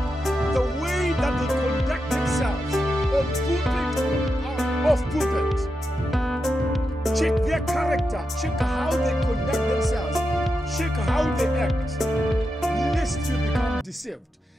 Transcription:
Already playing: detuned saw bass D2, analog synth pad D3 D4 G4 E5
0.25 felt piano G4, shaker
0.41 mid tom
0.56 kick
0.88 shaker
1.03 analog synth pad A4
1.18 felt piano B3, kick
1.34 mid tom
1.49 felt piano C4, shaker
1.80 kick
2.11 felt piano B3, shaker
2.27 mid tom
2.42 kick
2.73 felt piano G4, shaker
3.04 kick
3.19 mid tom
3.35 shaker
3.66 felt piano B3, kick
3.96 felt piano C4, shaker
4.12 mid tom
4.28 kick
4.58 felt piano B3, shaker
4.90 kick
5.05 mid tom
5.20 felt piano G4, shaker
5.51 kick
5.82 shaker
5.98 mid tom
6.13 detuned saw bass D2, analog synth pad D3, felt piano B3, kick
6.44 felt piano C4, shaker
6.60 mid tom
6.75 kick
6.82 analog synth pad D5
7.06 felt piano A3, shaker
7.37 kick
7.53 mid tom
7.67 felt piano F4, analog synth pad F5, shaker
7.99 kick
8.30 shaker
8.45 mid tom
8.60 felt piano B3, kick
8.91 felt piano C4, shaker
9.23 kick
9.38 mid tom
9.53 felt piano A3, shaker
9.85 kick
10.15 felt piano F4, shaker
10.31 mid tom
10.46 kick
10.77 shaker
11.08 felt piano B3, kick
11.23 mid tom
11.39 felt piano C4, shaker
11.70 analog synth pad D5, kick
12.01 felt piano A3, shaker
12.16 mid tom
12.32 kick
12.62 felt piano F4, shaker
12.87 analog synth pad G5
12.94 kick
13.09 mid tom
13.24 shaker
13.55 felt piano B3, kick

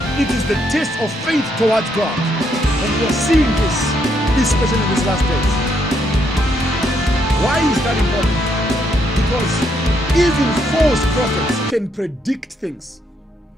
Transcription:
Already playing: distorted electric guitar F3 A3 C4 F4
0.04 fingered electric bass F1, distorted electric guitar A3 C4 F4, lead electric guitar G5
0.28 fingered electric bass F1, distorted electric guitar F3 A3 C4 F4, snare, open hi-hat
0.51 fingered electric bass F1, distorted electric guitar A3 C4 F4, lead electric guitar A5
0.75 distorted electric guitar A2 E3 A3 C4 E4, lead electric guitar A5
0.98 distorted electric guitar A3 C4 E4
1.22 distorted electric guitar A2 E3 A3 C4 E4, lead electric guitar E5 G5
1.46 distorted electric guitar A3 C4 E4, lead electric guitar E5 G5
1.68 distorted electric guitar E3 G#3 B3 E4, lead electric guitar B4
1.72 lead electric guitar G5
1.91 distorted electric guitar G#3 B3 E4
1.96 lead electric guitar B4 D5
2.17 distorted electric guitar E3 G#3 B3 E4, lead electric guitar E4 B4 D5, high tom
2.21 lead electric guitar E5
2.39 distorted electric guitar G#3 B3 E4, lead electric guitar G#4 G#5, snare
2.44 lead electric guitar A4
2.52 snare
2.62 fingered electric bass D2, distorted electric guitar D3 F3 A3 D4, lead electric guitar G4 G5, kick, crash
2.86 fingered electric bass D2, distorted electric guitar F3 A3 D4, lead electric guitar F4, crash
2.90 lead electric guitar F5
3.09 fingered electric bass D2, distorted electric guitar D3 F3 A3 D4, snare, crash
3.32 fingered electric bass D2, distorted electric guitar D3 F3 A3 D4, lead electric guitar E4 E5, kick, crash
3.56 fingered electric bass A1, distorted electric guitar D3 F3 A3 D4, kick, crash
3.77 fingered electric bass D2, distorted electric guitar A3 D4, lead electric guitar D5, crash
3.82 overdriven electric guitar D3, distorted electric guitar F3
3.94 lead electric guitar D4 D5
4.02 fingered electric bass A2, distorted electric guitar D3 F3 A3 D4, snare, crash
4.25 distorted electric guitar F3 A3 D4, kick, crash
4.30 lead electric guitar B3 B4
4.48 fingered electric bass G1, distorted electric guitar G2 D3 G3 B3 D4, kick, crash
4.71 fingered electric bass G1, distorted electric guitar G3 B3 D4, crash
4.95 fingered electric bass G1, distorted electric guitar D3 G3 B3 D4, snare, crash
5.19 fingered electric bass G1, distorted electric guitar G2 D3 G3 B3 D4, kick, crash
5.41 fingered electric bass D2, distorted electric guitar G2 D3 G3 B3, kick, crash
5.46 distorted electric guitar D4
5.65 fingered electric bass G1, overdriven electric guitar G2 D3, distorted electric guitar G3 B3 D4, crash
5.89 fingered electric bass D2, distorted electric guitar G2 D3 G3 B3 D4, snare, crash
6.12 distorted electric guitar G3 B3 D4, kick, crash
6.35 fingered electric bass F1, overdriven electric guitar F2 C3, distorted electric guitar F3 A3 C4 F4, lead electric guitar C4 C5, kick, crash
6.39 distorted electric guitar C4 F4
6.60 fingered electric bass F1, distorted electric guitar A3 C4 F4, crash
6.71 lead electric guitar E4 E5
6.82 fingered electric bass F1, distorted electric guitar F3 A3 C4 F4, lead electric guitar F4 F5, snare, crash
6.87 distorted electric guitar F4
7.06 fingered electric bass F1, distorted electric guitar F3 A3 C4 F4, kick, crash
7.16 lead electric guitar A4 A5
7.29 fingered electric bass C2, distorted electric guitar F3 A3 C4 F4, kick, crash
7.50 fingered electric bass F1, overdriven electric guitar F2 C3 F3, distorted electric guitar F4, crash
7.55 distorted electric guitar A3 C4
7.74 fingered electric bass G1, overdriven electric guitar F2 C3, distorted electric guitar F3 A3, lead electric guitar G4 G5, snare, crash
7.79 distorted electric guitar C4 F4
7.97 distorted electric guitar F4, lead electric guitar F4 F5, kick, crash
8.02 distorted electric guitar A3 C4
8.22 fingered electric bass A1, distorted electric guitar A2 E3 A3 C4, lead electric guitar E4 E5, kick, crash
8.26 distorted electric guitar E4
8.45 fingered electric bass A1, distorted electric guitar C4 E4, crash
8.50 distorted electric guitar A3
8.69 fingered electric bass A1, distorted electric guitar E3 A3 C4, snare, crash
8.73 distorted electric guitar E4
8.93 fingered electric bass A1, distorted electric guitar A2 E3 A3 C4 E4, kick, crash
9.16 fingered electric bass E1, distorted electric guitar A2 E3 A3 C4 E4, kick, crash
9.38 fingered electric bass A1, overdriven electric guitar A2 E3 A3, distorted electric guitar C4 E4, crash
9.42 distorted electric guitar A3
9.60 fingered electric bass E2, distorted electric guitar A2 E3 A3, snare, crash
9.65 distorted electric guitar C4 E4
9.86 distorted electric guitar A3 C4 E4, kick, crash
10.09 fingered electric bass D2, distorted electric guitar D3 A3 D4 F4, lead electric guitar D4 D5, kick, crash
10.33 fingered electric bass D2, distorted electric guitar D4 F4, crash
10.37 distorted electric guitar A3
10.45 lead electric guitar E4 E5
10.55 fingered electric bass D2, distorted electric guitar D3 A3 D4, lead electric guitar F4, snare, crash
10.59 distorted electric guitar F4, lead electric guitar F5
10.80 fingered electric bass D2, distorted electric guitar D3 A3 D4 F4, kick, crash
10.92 lead electric guitar A4 A5
11.02 fingered electric bass A1, distorted electric guitar D3 A3 D4 F4, kick, crash
11.25 fingered electric bass D2, overdriven electric guitar D3, distorted electric guitar A3 D4 F4, crash
11.49 fingered electric bass A2, distorted electric guitar D3 A3 D4 F4, lead electric guitar G4 G5, snare, crash

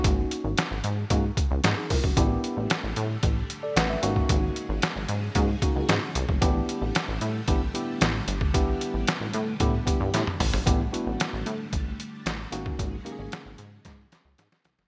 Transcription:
Already playing: tine electric piano A#3 C#4 D#4 F#4
0.04 analog synth bass G#1, kick, closed hi-hat
0.31 closed hi-hat
0.44 analog synth bass G#1
0.57 snare, closed hi-hat
0.71 analog synth bass G#1
0.84 analog synth bass G#2, closed hi-hat
1.10 analog synth bass G#2, tine electric piano A#3 C#4 D#4 F#4, kick, closed hi-hat
1.37 kick, closed hi-hat
1.51 analog synth bass C#2
1.64 analog synth bass G#2, snare, closed hi-hat
1.77 tine electric piano D#4 G#4
1.90 analog synth bass C2, tine electric piano F4 A#4, kick, open hi-hat
2.04 analog synth bass F#1, tine electric piano C#4 F#4, kick
2.17 analog synth bass A1, string machine D3 G3 A3, tine electric piano B3 D4 E4 G4, kick, closed hi-hat
2.44 closed hi-hat
2.57 analog synth bass A1
2.70 snare, closed hi-hat
2.84 analog synth bass A1
2.96 analog synth bass A2, closed hi-hat
3.23 analog synth bass A1, kick, closed hi-hat
3.50 closed hi-hat
3.63 tine electric piano A4 D5
3.76 analog synth bass A1, tine electric piano B4 F#5, snare, closed hi-hat
3.90 tine electric piano B4 E5
4.02 analog synth bass G#1, string machine C#3 F#3 G#3, tine electric piano A#3 C#4 D#4 F#4, closed hi-hat
4.16 kick
4.29 analog synth bass G#1, kick, closed hi-hat
4.56 closed hi-hat
4.69 analog synth bass G#1
4.82 snare, closed hi-hat
4.96 analog synth bass G#1
5.09 analog synth bass G#2, closed hi-hat
5.35 analog synth bass G#2, tine electric piano A#3 C#4 D#4 F#4, kick, closed hi-hat
5.62 tine electric piano A#3 C#4 D#4 F#4, kick, closed hi-hat
5.76 analog synth bass C#2
5.89 analog synth bass G#2, snare, closed hi-hat
6.15 analog synth bass C2, closed hi-hat
6.29 analog synth bass F#1, kick
6.41 analog synth bass A1, string machine D3 G3 A3, tine electric piano B3 D4 E4 G4, kick, closed hi-hat
6.69 closed hi-hat
6.82 analog synth bass A1
6.95 snare, closed hi-hat
7.08 analog synth bass A1
7.21 analog synth bass A2, closed hi-hat
7.48 analog synth bass A1, tine electric piano B3 D4 E4 G4, kick, closed hi-hat
7.74 tine electric piano B3 D4 E4 G4, closed hi-hat
8.01 analog synth bass A1, snare, closed hi-hat
8.28 analog synth bass G1, closed hi-hat
8.41 kick
8.54 analog synth bass A1, tine electric piano B3 D4 E4 G4, string machine B3, kick, closed hi-hat
8.81 closed hi-hat
8.94 analog synth bass A1
9.07 snare, closed hi-hat
9.21 analog synth bass A1
9.33 analog synth bass A2, closed hi-hat
9.60 analog synth bass A2, tine electric piano B3 D4 E4 G4, kick, closed hi-hat
9.86 tine electric piano B3 D4 E4 G4, kick, closed hi-hat
10.00 analog synth bass G2
10.14 analog synth bass A2, snare, closed hi-hat
10.27 high tom
10.40 analog synth bass A1, mid tom, open hi-hat
10.53 analog synth bass G1, floor tom
10.66 analog synth bass A1, string machine D3 G3 A3, tine electric piano B3 D4 E4 G4, kick, closed hi-hat
10.92 tine electric piano B3 D4 E4 F#4, closed hi-hat
11.06 analog synth bass A1
11.20 snare, closed hi-hat
11.33 analog synth bass A1
11.46 analog synth bass A2, closed hi-hat
11.73 analog synth bass A1, kick, closed hi-hat
12.00 closed hi-hat
12.26 analog synth bass A1, snare, closed hi-hat
12.52 analog synth bass G#1, string machine C#3 F#3 G#3, tine electric piano A#3 C#4 D#4 F#4, closed hi-hat
12.66 kick
12.79 analog synth bass G#1, kick, closed hi-hat
13.05 tine electric piano A#3 C#4 D#4 G4, closed hi-hat
13.12 tine electric piano G#4
13.19 analog synth bass G#1
13.32 snare, closed hi-hat
13.46 analog synth bass G#1
13.58 analog synth bass G#2, closed hi-hat
13.85 analog synth bass G#2, kick, snare, closed hi-hat
14.12 snare, closed hi-hat
14.25 analog synth bass C#2
14.38 analog synth bass G#2, snare, closed hi-hat
14.52 snare
14.65 analog synth bass C2, snare, closed hi-hat
14.78 analog synth bass F#1, snare

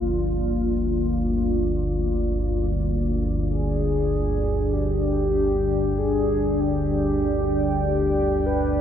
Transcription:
Already playing: synth drone G1 D2, ambient pad A#3 F4 D5, soft synth lead F4
3.47 ambient pad D4, soft synth lead G#4
4.73 soft synth lead G4
5.93 ambient pad G5
5.98 soft synth lead G#4
6.60 soft synth lead G4
7.86 soft synth lead G4
8.46 soft synth lead B4

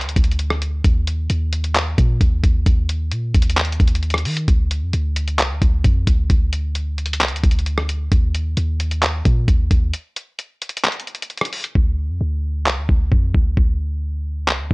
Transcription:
0.01 808-style bass D2, closed hi-hat
0.09 closed hi-hat
0.16 808-style bass D2, kick, closed hi-hat
0.24 closed hi-hat
0.31 closed hi-hat
0.39 closed hi-hat
0.50 cross-stick
0.62 closed hi-hat
0.84 808-style bass D#2, kick, closed hi-hat
1.07 closed hi-hat
1.30 808-style bass D#2, closed hi-hat
1.53 closed hi-hat
1.64 closed hi-hat
1.75 clap, closed hi-hat
1.98 808-style bass A#2, kick, closed hi-hat
2.21 808-style bass D#2, kick, closed hi-hat
2.44 808-style bass D#2, kick, closed hi-hat
2.66 808-style bass D#2, kick, closed hi-hat
2.89 closed hi-hat
3.12 808-style bass A#2, closed hi-hat
3.34 808-style bass D#2, kick, closed hi-hat
3.42 closed hi-hat
3.50 closed hi-hat
3.57 clap, closed hi-hat
3.65 closed hi-hat
3.72 closed hi-hat
3.80 808-style bass D#2, kick, closed hi-hat
3.87 closed hi-hat
3.95 closed hi-hat
4.03 closed hi-hat
4.10 cross-stick, closed hi-hat
4.18 closed hi-hat
4.25 808-style bass D#3, closed hi-hat, open hi-hat
4.37 closed hi-hat
4.48 808-style bass D2, kick, closed hi-hat
4.71 closed hi-hat
4.82 808-style bass F2
4.93 808-style bass D2, closed hi-hat
5.16 closed hi-hat
5.28 closed hi-hat
5.39 808-style bass C2, clap, closed hi-hat
5.50 808-style bass D2
5.62 808-style bass D2, kick, closed hi-hat
5.84 808-style bass F2, kick, closed hi-hat
6.07 808-style bass D2, kick, closed hi-hat
6.30 808-style bass D2, kick, closed hi-hat
6.53 closed hi-hat
6.75 closed hi-hat
6.98 closed hi-hat
7.06 closed hi-hat
7.13 closed hi-hat
7.21 808-style bass C2, clap, closed hi-hat
7.28 808-style bass D2, closed hi-hat
7.36 closed hi-hat
7.43 808-style bass D2, kick, closed hi-hat
7.51 closed hi-hat
7.59 closed hi-hat
7.66 closed hi-hat
7.78 cross-stick
7.89 closed hi-hat
8.12 808-style bass D#2, kick, closed hi-hat
8.35 closed hi-hat
8.57 808-style bass D#2, closed hi-hat
8.80 closed hi-hat
8.91 closed hi-hat
9.02 clap, closed hi-hat
9.25 808-style bass A#2, kick, closed hi-hat
9.48 808-style bass D#2, kick, closed hi-hat
9.71 808-style bass D#2, kick, closed hi-hat
9.94 closed hi-hat
10.16 closed hi-hat
10.39 closed hi-hat
10.62 closed hi-hat
10.69 closed hi-hat
10.77 closed hi-hat
10.84 clap, closed hi-hat
10.92 closed hi-hat
11.00 closed hi-hat
11.07 closed hi-hat
11.15 closed hi-hat
11.22 closed hi-hat
11.30 closed hi-hat
11.37 cross-stick, closed hi-hat
11.45 closed hi-hat
11.53 closed hi-hat, open hi-hat
11.64 closed hi-hat
11.75 808-style bass D2, kick
12.09 808-style bass F2
12.21 808-style bass D2
12.66 808-style bass C2, clap
12.78 808-style bass D2
12.89 808-style bass D2, kick
13.12 808-style bass F2, kick
13.34 808-style bass D2, kick
13.57 808-style bass D2, kick
14.48 808-style bass C2, clap
14.59 808-style bass D2

